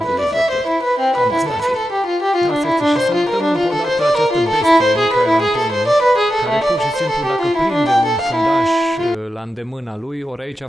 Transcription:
violin
0.06 B4
0.20 D5
0.35 E5
0.51 C5
0.67 E4
0.83 B4
0.99 C4
1.16 B4
1.33 E4
1.48 A4
1.62 B4
1.77 A4
1.92 G4
2.06 F4
2.22 G4
2.36 F4
2.52 D4
2.66 E4
2.82 D4
2.98 C5
3.14 F4
3.29 A#4
3.43 D4
3.58 F4
3.73 A4
3.87 C5
4.01 D5
4.17 A#4
4.33 F4
4.49 A4
4.65 E4
4.82 C5
4.98 G#4
5.13 B4
5.28 E4
5.42 G#4
5.57 A4
5.72 C5
5.88 D5
6.02 B4
6.18 G#4
6.33 A4
6.49 A3
6.64 D5
6.81 A4
6.96 C5
7.10 A4
7.25 G4
7.41 F4
7.56 E4
7.72 D4
7.88 G5
8.06 A4
8.21 F5
8.36 E4
8.99 F4

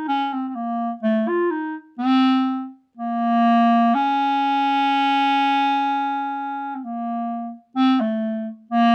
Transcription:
clarinet
0.08 C#4
0.33 C4
0.49 C4
0.55 A#3
1.03 A3
1.28 F4
1.51 D#4
1.99 C4
2.97 A#3
3.95 C#4
6.75 C4
6.84 A#3
7.75 C4
8.01 A3
8.71 A#3

